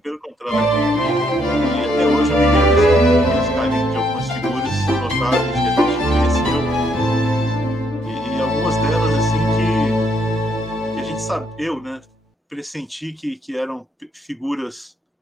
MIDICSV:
0, 0, Header, 1, 6, 480
1, 0, Start_track
1, 0, Tempo, 454890
1, 536, Time_signature, 2, 2, 24, 8
1, 2925, Tempo, 473186
1, 4365, Tempo, 449102
1, 6285, Tempo, 485830
1, 7245, Tempo, 548948
1, 8205, Tempo, 566572
1, 11832, End_track
2, 0, Start_track
2, 0, Title_t, "Violin section"
2, 0, Program_c, 0, 48
2, 528, Note_on_c, 0, 84, 44
2, 646, Note_off_c, 0, 84, 0
2, 646, Note_on_c, 0, 81, 38
2, 774, Note_off_c, 0, 81, 0
2, 775, Note_on_c, 0, 84, 42
2, 895, Note_on_c, 0, 81, 41
2, 899, Note_off_c, 0, 84, 0
2, 1019, Note_off_c, 0, 81, 0
2, 1024, Note_on_c, 0, 84, 48
2, 1135, Note_off_c, 0, 84, 0
2, 1144, Note_on_c, 0, 79, 42
2, 1263, Note_off_c, 0, 79, 0
2, 1264, Note_on_c, 0, 84, 40
2, 1376, Note_on_c, 0, 79, 38
2, 1382, Note_off_c, 0, 84, 0
2, 1497, Note_off_c, 0, 79, 0
2, 1499, Note_on_c, 0, 74, 48
2, 1609, Note_off_c, 0, 74, 0
2, 1619, Note_on_c, 0, 77, 43
2, 1736, Note_on_c, 0, 74, 52
2, 1737, Note_off_c, 0, 77, 0
2, 1845, Note_on_c, 0, 77, 47
2, 1855, Note_off_c, 0, 74, 0
2, 1957, Note_on_c, 0, 74, 49
2, 1968, Note_off_c, 0, 77, 0
2, 2074, Note_off_c, 0, 74, 0
2, 2081, Note_on_c, 0, 77, 58
2, 2201, Note_on_c, 0, 74, 53
2, 2204, Note_off_c, 0, 77, 0
2, 2317, Note_on_c, 0, 77, 56
2, 2322, Note_off_c, 0, 74, 0
2, 2426, Note_off_c, 0, 77, 0
2, 2438, Note_on_c, 0, 77, 54
2, 2888, Note_off_c, 0, 77, 0
2, 2920, Note_on_c, 0, 76, 71
2, 3386, Note_off_c, 0, 76, 0
2, 3398, Note_on_c, 0, 76, 49
2, 3825, Note_off_c, 0, 76, 0
2, 3883, Note_on_c, 0, 81, 55
2, 3964, Note_off_c, 0, 81, 0
2, 4125, Note_on_c, 0, 79, 47
2, 4344, Note_off_c, 0, 79, 0
2, 4357, Note_on_c, 0, 79, 55
2, 4407, Note_off_c, 0, 79, 0
2, 4486, Note_on_c, 0, 77, 45
2, 4572, Note_off_c, 0, 77, 0
2, 4737, Note_on_c, 0, 79, 48
2, 4853, Note_off_c, 0, 79, 0
2, 4856, Note_on_c, 0, 81, 65
2, 5094, Note_on_c, 0, 79, 54
2, 5095, Note_off_c, 0, 81, 0
2, 5179, Note_off_c, 0, 79, 0
2, 5337, Note_on_c, 0, 84, 68
2, 5422, Note_off_c, 0, 84, 0
2, 5571, Note_on_c, 0, 81, 77
2, 5656, Note_off_c, 0, 81, 0
2, 5812, Note_on_c, 0, 79, 73
2, 6160, Note_off_c, 0, 79, 0
2, 6175, Note_on_c, 0, 77, 60
2, 6281, Note_on_c, 0, 81, 71
2, 6291, Note_off_c, 0, 77, 0
2, 6396, Note_off_c, 0, 81, 0
2, 6413, Note_on_c, 0, 79, 66
2, 6492, Note_off_c, 0, 79, 0
2, 6648, Note_on_c, 0, 81, 62
2, 6692, Note_off_c, 0, 81, 0
2, 6751, Note_on_c, 0, 83, 74
2, 6830, Note_off_c, 0, 83, 0
2, 7002, Note_on_c, 0, 80, 58
2, 7245, Note_off_c, 0, 80, 0
2, 7249, Note_on_c, 0, 81, 43
2, 7706, Note_off_c, 0, 81, 0
2, 8209, Note_on_c, 0, 81, 56
2, 10757, Note_off_c, 0, 81, 0
2, 11832, End_track
3, 0, Start_track
3, 0, Title_t, "Violin section"
3, 0, Program_c, 1, 48
3, 538, Note_on_c, 1, 69, 43
3, 538, Note_on_c, 1, 76, 45
3, 651, Note_off_c, 1, 69, 0
3, 651, Note_off_c, 1, 76, 0
3, 653, Note_on_c, 1, 72, 39
3, 655, Note_off_c, 1, 72, 0
3, 655, Note_on_c, 1, 72, 37
3, 778, Note_off_c, 1, 72, 0
3, 787, Note_on_c, 1, 69, 37
3, 787, Note_on_c, 1, 76, 38
3, 905, Note_off_c, 1, 69, 0
3, 905, Note_off_c, 1, 76, 0
3, 913, Note_on_c, 1, 72, 40
3, 914, Note_off_c, 1, 72, 0
3, 914, Note_on_c, 1, 72, 40
3, 1029, Note_off_c, 1, 72, 0
3, 1035, Note_on_c, 1, 76, 39
3, 1037, Note_on_c, 1, 67, 36
3, 1141, Note_off_c, 1, 76, 0
3, 1142, Note_off_c, 1, 67, 0
3, 1144, Note_on_c, 1, 79, 39
3, 1146, Note_on_c, 1, 72, 40
3, 1262, Note_on_c, 1, 67, 40
3, 1262, Note_on_c, 1, 76, 39
3, 1263, Note_off_c, 1, 79, 0
3, 1264, Note_off_c, 1, 72, 0
3, 1381, Note_off_c, 1, 67, 0
3, 1381, Note_off_c, 1, 76, 0
3, 1392, Note_on_c, 1, 79, 40
3, 1393, Note_on_c, 1, 72, 40
3, 1499, Note_on_c, 1, 65, 48
3, 1502, Note_on_c, 1, 77, 50
3, 1505, Note_off_c, 1, 79, 0
3, 1506, Note_off_c, 1, 72, 0
3, 1610, Note_off_c, 1, 65, 0
3, 1611, Note_off_c, 1, 77, 0
3, 1637, Note_on_c, 1, 69, 41
3, 1637, Note_on_c, 1, 74, 41
3, 1743, Note_on_c, 1, 65, 45
3, 1746, Note_off_c, 1, 69, 0
3, 1746, Note_off_c, 1, 74, 0
3, 1746, Note_on_c, 1, 77, 44
3, 1858, Note_off_c, 1, 65, 0
3, 1860, Note_off_c, 1, 77, 0
3, 1860, Note_on_c, 1, 69, 47
3, 1865, Note_on_c, 1, 74, 45
3, 1975, Note_off_c, 1, 69, 0
3, 1978, Note_off_c, 1, 74, 0
3, 1984, Note_on_c, 1, 77, 46
3, 1990, Note_on_c, 1, 65, 49
3, 2089, Note_off_c, 1, 77, 0
3, 2092, Note_off_c, 1, 65, 0
3, 2100, Note_on_c, 1, 69, 51
3, 2100, Note_on_c, 1, 74, 54
3, 2211, Note_on_c, 1, 77, 54
3, 2213, Note_off_c, 1, 69, 0
3, 2213, Note_off_c, 1, 74, 0
3, 2213, Note_on_c, 1, 65, 50
3, 2328, Note_off_c, 1, 65, 0
3, 2328, Note_off_c, 1, 77, 0
3, 2336, Note_on_c, 1, 74, 58
3, 2340, Note_on_c, 1, 69, 61
3, 2443, Note_off_c, 1, 74, 0
3, 2451, Note_off_c, 1, 69, 0
3, 2455, Note_on_c, 1, 71, 73
3, 2456, Note_on_c, 1, 74, 75
3, 2897, Note_off_c, 1, 71, 0
3, 2898, Note_off_c, 1, 74, 0
3, 2924, Note_on_c, 1, 74, 61
3, 2927, Note_on_c, 1, 71, 61
3, 3391, Note_off_c, 1, 74, 0
3, 3392, Note_off_c, 1, 71, 0
3, 3408, Note_on_c, 1, 69, 50
3, 3409, Note_on_c, 1, 72, 50
3, 4144, Note_off_c, 1, 69, 0
3, 4159, Note_off_c, 1, 72, 0
3, 4622, Note_on_c, 1, 79, 44
3, 4624, Note_on_c, 1, 67, 36
3, 4729, Note_off_c, 1, 79, 0
3, 4730, Note_off_c, 1, 67, 0
3, 5092, Note_on_c, 1, 67, 45
3, 5095, Note_on_c, 1, 79, 45
3, 5203, Note_off_c, 1, 67, 0
3, 5205, Note_off_c, 1, 79, 0
3, 5568, Note_on_c, 1, 77, 52
3, 5571, Note_on_c, 1, 69, 52
3, 5678, Note_off_c, 1, 77, 0
3, 5680, Note_off_c, 1, 69, 0
3, 6044, Note_on_c, 1, 74, 50
3, 6045, Note_on_c, 1, 71, 61
3, 6155, Note_off_c, 1, 74, 0
3, 6156, Note_off_c, 1, 71, 0
3, 6287, Note_on_c, 1, 69, 55
3, 6289, Note_on_c, 1, 74, 51
3, 6720, Note_off_c, 1, 69, 0
3, 6721, Note_off_c, 1, 74, 0
3, 6749, Note_on_c, 1, 74, 45
3, 6752, Note_on_c, 1, 68, 45
3, 7234, Note_off_c, 1, 74, 0
3, 7240, Note_on_c, 1, 69, 41
3, 7240, Note_on_c, 1, 72, 37
3, 7246, Note_off_c, 1, 68, 0
3, 7969, Note_off_c, 1, 72, 0
3, 7984, Note_off_c, 1, 69, 0
3, 8211, Note_on_c, 1, 69, 52
3, 8215, Note_on_c, 1, 73, 52
3, 10759, Note_off_c, 1, 69, 0
3, 10762, Note_off_c, 1, 73, 0
3, 11832, End_track
4, 0, Start_track
4, 0, Title_t, "Viola section"
4, 0, Program_c, 2, 48
4, 527, Note_on_c, 2, 74, 61
4, 984, Note_off_c, 2, 74, 0
4, 1027, Note_on_c, 2, 72, 45
4, 1493, Note_on_c, 2, 71, 51
4, 1502, Note_off_c, 2, 72, 0
4, 1960, Note_off_c, 2, 71, 0
4, 1972, Note_on_c, 2, 69, 59
4, 2435, Note_off_c, 2, 69, 0
4, 2444, Note_on_c, 2, 74, 81
4, 2915, Note_off_c, 2, 74, 0
4, 2928, Note_on_c, 2, 71, 68
4, 3402, Note_off_c, 2, 71, 0
4, 3408, Note_on_c, 2, 72, 55
4, 4130, Note_off_c, 2, 72, 0
4, 4612, Note_on_c, 2, 64, 42
4, 4616, Note_on_c, 2, 60, 44
4, 4724, Note_off_c, 2, 64, 0
4, 4726, Note_off_c, 2, 60, 0
4, 5094, Note_on_c, 2, 64, 46
4, 5098, Note_on_c, 2, 60, 46
4, 5204, Note_off_c, 2, 64, 0
4, 5206, Note_off_c, 2, 60, 0
4, 5567, Note_on_c, 2, 60, 48
4, 5570, Note_on_c, 2, 65, 50
4, 5677, Note_off_c, 2, 60, 0
4, 5679, Note_off_c, 2, 65, 0
4, 6053, Note_on_c, 2, 62, 51
4, 6054, Note_on_c, 2, 65, 56
4, 6160, Note_off_c, 2, 62, 0
4, 6161, Note_off_c, 2, 65, 0
4, 6290, Note_on_c, 2, 65, 50
4, 6292, Note_on_c, 2, 62, 54
4, 6503, Note_off_c, 2, 62, 0
4, 6518, Note_on_c, 2, 60, 52
4, 6722, Note_off_c, 2, 65, 0
4, 6753, Note_off_c, 2, 60, 0
4, 6757, Note_on_c, 2, 64, 44
4, 6759, Note_on_c, 2, 59, 50
4, 7239, Note_off_c, 2, 64, 0
4, 7249, Note_off_c, 2, 59, 0
4, 7249, Note_on_c, 2, 60, 43
4, 7250, Note_on_c, 2, 64, 43
4, 7660, Note_off_c, 2, 64, 0
4, 7667, Note_off_c, 2, 60, 0
4, 7716, Note_on_c, 2, 62, 42
4, 7827, Note_off_c, 2, 62, 0
4, 7842, Note_on_c, 2, 60, 38
4, 8085, Note_off_c, 2, 60, 0
4, 8085, Note_on_c, 2, 62, 32
4, 8205, Note_off_c, 2, 62, 0
4, 8209, Note_on_c, 2, 64, 46
4, 8210, Note_on_c, 2, 57, 45
4, 10757, Note_off_c, 2, 64, 0
4, 10758, Note_off_c, 2, 57, 0
4, 11832, End_track
5, 0, Start_track
5, 0, Title_t, "Cello section"
5, 0, Program_c, 3, 48
5, 532, Note_on_c, 3, 57, 57
5, 616, Note_off_c, 3, 57, 0
5, 776, Note_on_c, 3, 62, 66
5, 1016, Note_off_c, 3, 62, 0
5, 1020, Note_on_c, 3, 64, 61
5, 1141, Note_off_c, 3, 64, 0
5, 1143, Note_on_c, 3, 65, 60
5, 1227, Note_off_c, 3, 65, 0
5, 1384, Note_on_c, 3, 64, 61
5, 1499, Note_off_c, 3, 64, 0
5, 1499, Note_on_c, 3, 62, 74
5, 1732, Note_off_c, 3, 62, 0
5, 1735, Note_on_c, 3, 60, 68
5, 1972, Note_off_c, 3, 60, 0
5, 1974, Note_on_c, 3, 62, 74
5, 2427, Note_off_c, 3, 62, 0
5, 2440, Note_on_c, 3, 62, 98
5, 2676, Note_off_c, 3, 62, 0
5, 2684, Note_on_c, 3, 67, 96
5, 2926, Note_off_c, 3, 67, 0
5, 2927, Note_on_c, 3, 68, 96
5, 3162, Note_off_c, 3, 68, 0
5, 3165, Note_on_c, 3, 59, 79
5, 3398, Note_off_c, 3, 59, 0
5, 3403, Note_on_c, 3, 60, 61
5, 4113, Note_off_c, 3, 60, 0
5, 4367, Note_on_c, 3, 48, 47
5, 4752, Note_off_c, 3, 48, 0
5, 4858, Note_on_c, 3, 43, 49
5, 5234, Note_off_c, 3, 43, 0
5, 5331, Note_on_c, 3, 48, 58
5, 5706, Note_off_c, 3, 48, 0
5, 5804, Note_on_c, 3, 47, 59
5, 6183, Note_off_c, 3, 47, 0
5, 6286, Note_on_c, 3, 38, 46
5, 6720, Note_off_c, 3, 38, 0
5, 6749, Note_on_c, 3, 40, 52
5, 7245, Note_off_c, 3, 40, 0
5, 7248, Note_on_c, 3, 45, 42
5, 7988, Note_off_c, 3, 45, 0
5, 8211, Note_on_c, 3, 45, 46
5, 10759, Note_off_c, 3, 45, 0
5, 11832, End_track
6, 0, Start_track
6, 0, Title_t, "Double bass section"
6, 0, Program_c, 4, 48
6, 533, Note_on_c, 4, 33, 44
6, 987, Note_off_c, 4, 33, 0
6, 1021, Note_on_c, 4, 36, 45
6, 1499, Note_on_c, 4, 38, 56
6, 1500, Note_off_c, 4, 36, 0
6, 2425, Note_off_c, 4, 38, 0
6, 2445, Note_on_c, 4, 38, 78
6, 2892, Note_off_c, 4, 38, 0
6, 2927, Note_on_c, 4, 40, 75
6, 3402, Note_off_c, 4, 40, 0
6, 3405, Note_on_c, 4, 33, 62
6, 4157, Note_off_c, 4, 33, 0
6, 4368, Note_on_c, 4, 36, 52
6, 4753, Note_off_c, 4, 36, 0
6, 4858, Note_on_c, 4, 31, 50
6, 5234, Note_off_c, 4, 31, 0
6, 5340, Note_on_c, 4, 36, 59
6, 5711, Note_off_c, 4, 36, 0
6, 5813, Note_on_c, 4, 35, 55
6, 6188, Note_off_c, 4, 35, 0
6, 6288, Note_on_c, 4, 38, 61
6, 6720, Note_off_c, 4, 38, 0
6, 6759, Note_on_c, 4, 28, 53
6, 7249, Note_off_c, 4, 28, 0
6, 7252, Note_on_c, 4, 33, 46
6, 7990, Note_off_c, 4, 33, 0
6, 8208, Note_on_c, 4, 33, 51
6, 10756, Note_off_c, 4, 33, 0
6, 11832, End_track
0, 0, End_of_file